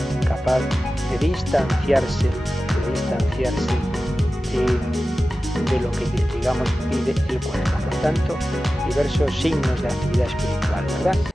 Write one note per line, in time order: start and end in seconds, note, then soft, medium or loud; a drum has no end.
0.00 0.56 G#3 medium
0.00 1.19 B3 medium
0.00 0.56 C#4 medium
0.00 0.57 F#4 medium
0.00 1.18 F#4 medium
0.00 0.57 B4 medium
0.00 1.20 C#5 medium
0.10 0.43 C#2 medium
0.10 closed hi-hat medium
0.10 low conga medium
0.10 cabasa soft
0.21 0.28 C#5 medium
0.21 kick loud
0.21 closed hi-hat medium
0.21 cabasa soft
0.34 0.38 C#5 medium
0.34 cabasa soft
0.47 0.80 C#2 medium
0.47 open hi-hat loud
0.47 cabasa medium
0.59 1.19 G#3 medium
0.59 1.20 C#4 medium
0.59 1.20 F#4 medium
0.59 1.20 B4 loud
0.59 closed hi-hat soft
0.59 muted conga medium
0.59 cabasa soft
0.72 kick loud
0.72 clap loud
0.72 closed hi-hat medium
0.72 cabasa soft
0.84 1.17 G#1 loud
0.84 0.90 G#5 medium
0.84 cabasa soft
0.97 1.06 C#5 medium
0.97 open hi-hat loud
0.97 cabasa medium
1.10 high conga medium
1.10 cabasa soft
1.21 1.54 F#1 loud
1.21 3.18 G#3 medium
1.21 3.18 D#4 medium
1.21 1.28 F#4 medium
1.21 3.18 A#4 medium
1.21 kick loud
1.21 closed hi-hat medium
1.21 cabasa soft
1.34 cross-stick medium
1.34 muted conga medium
1.34 cabasa soft
1.46 1.56 C#4 medium
1.46 open hi-hat loud
1.46 cabasa medium
1.58 1.85 C#2 medium
1.58 1.66 G#3 medium
1.58 1.66 D#4 medium
1.58 1.67 F#4 medium
1.58 1.65 F#4 medium
1.58 1.67 A#4 medium
1.58 cross-stick medium
1.58 closed hi-hat soft
1.58 high conga loud
1.58 cabasa soft
1.71 1.78 F#5 medium
1.71 kick loud
1.71 clap loud
1.71 closed hi-hat medium
1.71 cabasa soft
1.83 2.03 F#1 medium
1.83 1.93 G#4 medium
1.83 muted conga medium
1.83 high conga medium
1.83 cabasa soft
1.95 2.08 G#3 medium
1.95 2.09 D#4 medium
1.95 2.09 F#4 medium
1.95 2.09 A#4 medium
1.95 cross-stick medium
1.95 open hi-hat medium
1.95 cabasa medium
2.08 2.41 F#1 medium
2.08 closed hi-hat medium
2.08 low conga medium
2.08 cabasa soft
2.21 2.27 F#4 medium
2.21 kick loud
2.21 closed hi-hat medium
2.21 cabasa soft
2.33 2.37 F#4 medium
2.33 clap soft
2.33 cabasa soft
2.45 2.78 F#1 medium
2.45 open hi-hat loud
2.45 cabasa medium
2.58 2.64 C#5 medium
2.58 closed hi-hat soft
2.58 cabasa soft
2.70 2.80 F#4 medium
2.70 kick loud
2.70 clap loud
2.70 closed hi-hat medium
2.70 cabasa soft
2.82 3.15 C#2 loud
2.82 2.92 G#3 medium
2.82 2.92 D#4 medium
2.82 2.92 F#4 medium
2.82 2.92 A#4 medium
2.82 2.92 C#5 medium
2.82 closed hi-hat soft
2.82 muted conga soft
2.82 cabasa soft
2.94 3.53 G#3 medium
2.94 3.54 B3 medium
2.94 3.54 F#4 medium
2.94 3.01 C#5 medium
2.94 3.54 C#5 medium
2.94 open hi-hat loud
2.94 cabasa medium
3.07 3.14 F#5 medium
3.07 closed hi-hat soft
3.07 high conga medium
3.07 cabasa soft
3.19 3.53 G#1 loud
3.19 5.16 F#4 medium
3.19 3.26 G#4 medium
3.19 kick loud
3.19 closed hi-hat medium
3.19 cabasa soft
3.32 cross-stick medium
3.32 muted conga medium
3.32 cabasa soft
3.44 3.54 D#4 medium
3.44 open hi-hat loud
3.44 cabasa medium
3.56 3.83 D#2 medium
3.56 3.91 G#3 medium
3.56 3.91 B3 medium
3.56 3.91 F#4 medium
3.56 3.63 G#4 medium
3.56 3.92 A#4 medium
3.56 cross-stick medium
3.56 closed hi-hat medium
3.56 high conga loud
3.56 cabasa soft
3.69 3.76 G#5 medium
3.69 kick loud
3.69 clap loud
3.69 closed hi-hat medium
3.69 cabasa soft
3.81 4.01 G#1 medium
3.81 3.91 A#4 medium
3.81 muted conga medium
3.81 high conga medium
3.81 cabasa soft
3.93 4.53 G#3 medium
3.93 4.53 B3 medium
3.93 4.53 F#4 medium
3.93 4.54 A#4 medium
3.93 cross-stick medium
3.93 open hi-hat medium
3.93 cabasa medium
4.06 4.39 G#1 medium
4.06 closed hi-hat medium
4.06 low conga medium
4.06 cabasa soft
4.19 4.25 G#4 medium
4.19 kick loud
4.19 closed hi-hat medium
4.19 cabasa soft
4.32 4.35 G#4 medium
4.32 cabasa soft
4.44 4.77 G#1 medium
4.44 open hi-hat loud
4.44 cabasa medium
4.55 5.52 G#3 medium
4.55 5.52 B3 medium
4.55 5.52 F#4 medium
4.55 5.53 A#4 medium
4.55 closed hi-hat soft
4.55 muted conga medium
4.55 cabasa soft
4.68 kick loud
4.68 clap loud
4.68 closed hi-hat medium
4.68 cabasa soft
4.81 5.14 D#2 loud
4.81 4.87 D#5 medium
4.81 cabasa soft
4.93 5.03 G#4 medium
4.93 open hi-hat medium
4.93 cabasa medium
5.06 high conga medium
5.06 cabasa soft
5.18 5.51 G#1 loud
5.18 7.14 G#4 medium
5.18 5.25 G#4 medium
5.18 kick loud
5.18 closed hi-hat medium
5.18 cabasa soft
5.30 cross-stick medium
5.30 muted conga medium
5.30 cabasa soft
5.43 5.52 D#4 medium
5.43 open hi-hat loud
5.43 cabasa medium
5.55 5.82 D#2 medium
5.55 5.63 G#3 medium
5.55 5.63 B3 medium
5.55 5.63 F#4 medium
5.55 5.62 G#4 medium
5.55 5.64 A#4 medium
5.55 cross-stick medium
5.55 closed hi-hat soft
5.55 high conga loud
5.55 cabasa soft
5.68 5.74 G#5 medium
5.68 kick loud
5.68 clap loud
5.68 closed hi-hat medium
5.68 cabasa soft
5.80 6.00 G#1 medium
5.80 5.90 A#4 medium
5.80 muted conga medium
5.80 high conga medium
5.80 cabasa soft
5.92 6.05 G#3 medium
5.92 6.05 B3 medium
5.92 6.05 F#4 medium
5.92 6.06 A#4 medium
5.92 open hi-hat medium
5.92 cabasa medium
6.05 6.38 G#1 medium
6.05 closed hi-hat medium
6.05 low conga medium
6.05 cabasa soft
6.17 6.24 G#4 medium
6.17 kick loud
6.17 closed hi-hat medium
6.17 cabasa soft
6.30 6.34 G#4 medium
6.30 clap soft
6.30 cabasa soft
6.42 6.75 G#1 medium
6.42 open hi-hat loud
6.42 cabasa medium
6.54 6.88 G#3 medium
6.54 6.88 B3 medium
6.54 6.88 F#4 medium
6.54 6.89 A#4 medium
6.54 closed hi-hat soft
6.54 cabasa soft
6.67 kick loud
6.67 clap loud
6.67 closed hi-hat medium
6.67 cabasa soft
6.79 7.12 D#2 loud
6.79 6.85 D#5 medium
6.79 muted conga soft
6.79 cabasa soft
6.91 6.99 G#3 medium
6.91 7.00 B3 medium
6.91 7.00 F#4 medium
6.91 7.01 G#4 medium
6.91 7.00 A#4 medium
6.91 open hi-hat medium
6.91 cabasa medium
7.05 high conga medium
7.05 cabasa soft
7.16 7.49 C#2 loud
7.16 9.13 B3 medium
7.16 9.13 F#4 medium
7.16 9.13 C#5 medium
7.16 7.23 C#5 medium
7.16 kick loud
7.16 closed hi-hat medium
7.16 cabasa soft
7.29 cross-stick medium
7.29 muted conga medium
7.29 cabasa soft
7.41 7.51 G#4 medium
7.41 open hi-hat loud
7.41 cabasa medium
7.53 7.80 G#1 medium
7.53 7.88 G#3 medium
7.53 7.88 C#4 medium
7.53 7.88 F#4 medium
7.53 7.88 B4 medium
7.53 7.60 C#5 medium
7.53 cross-stick medium
7.53 closed hi-hat medium
7.53 high conga medium
7.53 cabasa soft
7.65 7.72 C#6 medium
7.65 kick loud
7.65 clap loud
7.65 closed hi-hat medium
7.65 cabasa soft
7.78 7.98 C#2 medium
7.78 7.88 D#5 medium
7.78 muted conga medium
7.78 high conga medium
7.78 cabasa soft
7.90 8.49 G#3 medium
7.90 8.50 C#4 medium
7.90 8.50 F#4 medium
7.90 8.51 B4 medium
7.90 cross-stick medium
7.90 open hi-hat medium
7.90 cabasa medium
8.03 8.36 C#2 medium
8.03 closed hi-hat medium
8.03 low conga medium
8.03 cabasa soft
8.15 8.22 C#5 medium
8.15 kick loud
8.15 closed hi-hat medium
8.15 cabasa soft
8.28 8.32 C#5 medium
8.28 cabasa soft
8.40 8.73 C#2 medium
8.40 open hi-hat loud
8.40 cabasa medium
8.52 9.13 G#3 medium
8.52 9.13 C#4 medium
8.52 9.13 F#4 medium
8.52 9.14 B4 loud
8.52 closed hi-hat soft
8.52 muted conga medium
8.52 cabasa soft
8.65 kick loud
8.65 clap loud
8.65 closed hi-hat medium
8.65 cabasa soft
8.77 9.11 G#1 loud
8.77 8.84 G#5 medium
8.77 cabasa soft
8.90 8.99 C#5 medium
8.90 open hi-hat medium
8.90 cabasa medium
9.03 high conga medium
9.03 cabasa soft
9.15 9.48 F#1 loud
9.15 11.11 G#3 medium
9.15 11.11 D#4 medium
9.15 9.21 F#4 medium
9.15 11.11 A#4 medium
9.15 kick loud
9.15 closed hi-hat medium
9.15 cabasa soft
9.27 cross-stick medium
9.27 closed hi-hat soft
9.27 muted conga medium
9.27 cabasa soft
9.40 9.49 C#4 medium
9.40 open hi-hat loud
9.40 cabasa medium
9.51 9.79 C#2 medium
9.51 9.60 G#3 medium
9.51 9.60 D#4 medium
9.51 9.58 F#4 medium
9.51 9.60 F#4 medium
9.51 9.60 A#4 medium
9.51 cross-stick medium
9.51 closed hi-hat medium
9.51 high conga medium
9.51 cabasa soft
9.64 9.70 F#5 medium
9.64 kick loud
9.64 clap loud
9.64 closed hi-hat medium
9.64 cabasa soft
9.76 9.97 F#1 medium
9.76 9.86 G#4 medium
9.76 closed hi-hat soft
9.76 muted conga medium
9.76 high conga medium
9.76 cabasa soft
9.88 10.02 G#3 medium
9.88 10.02 D#4 medium
9.88 10.02 F#4 medium
9.88 10.02 A#4 medium
9.88 open hi-hat medium
9.88 cabasa medium
10.02 10.35 F#1 medium
10.02 closed hi-hat medium
10.02 low conga medium
10.02 cabasa soft
10.14 10.20 F#4 medium
10.14 kick loud
10.14 closed hi-hat medium
10.14 cabasa soft
10.26 10.30 F#4 medium
10.26 clap soft
10.26 cabasa soft
10.39 10.72 F#1 medium
10.39 open hi-hat loud
10.39 cabasa medium
10.52 closed hi-hat soft
10.52 cabasa soft
10.63 kick loud
10.63 clap loud
10.63 closed hi-hat medium
10.63 cabasa soft
10.75 11.09 C#2 medium
10.75 10.85 G#3 medium
10.75 10.85 D#4 medium
10.75 10.85 F#4 medium
10.75 10.82 C#5 medium
10.75 10.85 C#5 medium
10.75 muted conga soft
10.75 cabasa soft
10.87 11.31 G#3 medium
10.87 11.31 B3 medium
10.87 11.31 F#4 medium
10.87 10.98 F#4 medium
10.87 11.31 C#5 medium
10.87 open hi-hat medium
10.87 cabasa medium
11.01 closed hi-hat soft
11.01 high conga medium
11.01 low conga medium
11.01 cabasa soft
11.13 11.31 G#1 loud
11.13 11.31 F#4 medium
11.13 11.20 G#4 medium
11.13 kick loud
11.13 closed hi-hat medium
11.13 crash medium
11.13 cabasa soft
11.26 cross-stick medium
11.26 muted conga medium
11.26 cabasa soft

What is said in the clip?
capaz de distanciarse, de distanciarse de, de lo que, digamos, pide el cuerpo. Por tanto, diversos signos de actividad espiritual, ¿verdad?